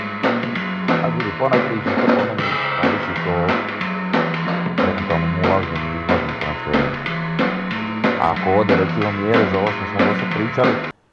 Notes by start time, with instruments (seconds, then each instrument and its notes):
Already playing: tonewheel organ G#2
0.23 tonewheel organ A#2, kick, snare, hi-hat pedal, ride
0.43 kick, ride
0.55 tonewheel organ F#2, kick, ride
0.88 tonewheel organ E2, kick, snare, hi-hat pedal, ride
1.20 tonewheel organ D#2, kick, ride
1.53 tonewheel organ C#2, kick, snare, hi-hat pedal, ride
1.86 tonewheel organ G#1, snare
1.97 snare
2.07 snare
2.18 tonewheel organ C2, snare, hi-hat pedal
2.38 kick, crash
2.50 tonewheel organ C#2, kick
2.83 tonewheel organ D#2, kick, snare, hi-hat pedal, ride
3.03 ride
3.16 tonewheel organ E2, kick, ride
3.48 tonewheel organ G#2, kick, snare, hi-hat pedal, ride
3.68 ride
3.81 tonewheel organ F#2, kick, ride
4.13 tonewheel organ E2, kick, snare, hi-hat pedal, ride
4.34 ride
4.46 tonewheel organ F2, kick, snare
4.66 kick
4.78 tonewheel organ G2, kick, snare, hi-hat pedal, ride
4.98 ride
5.10 tonewheel organ E2, kick, ride
5.43 tonewheel organ C#2, kick, snare, hi-hat pedal, ride
5.63 ride
5.75 tonewheel organ G#1, kick, ride
6.09 tonewheel organ A#1, kick, snare, hi-hat pedal, ride
6.28 ride
6.41 tonewheel organ B1, kick, ride
6.73 tonewheel organ C#2, kick, snare, hi-hat pedal, ride
6.94 ride
7.06 tonewheel organ E2, kick, ride
7.38 tonewheel organ F#2, kick, snare, hi-hat pedal, ride
7.71 tonewheel organ A2, kick, ride
8.03 tonewheel organ G#2, kick, snare, hi-hat pedal, ride
8.24 ride
8.36 tonewheel organ F#2, kick, ride
8.69 tonewheel organ E2, kick, snare, hi-hat pedal, ride
8.89 ride
9.01 tonewheel organ D#2, kick, ride
9.21 tonewheel organ D#2
9.34 tonewheel organ F#2, kick, snare, hi-hat pedal, ride
9.54 ride
9.66 tonewheel organ G#2, kick, ride
9.98 tonewheel organ F#2, kick, snare, hi-hat pedal, ride
10.19 ride
10.31 tonewheel organ E2, kick, ride
10.41 tonewheel organ C#2
10.52 tonewheel organ B1
10.63 tonewheel organ D#2, kick, snare, hi-hat pedal, ride
10.84 ride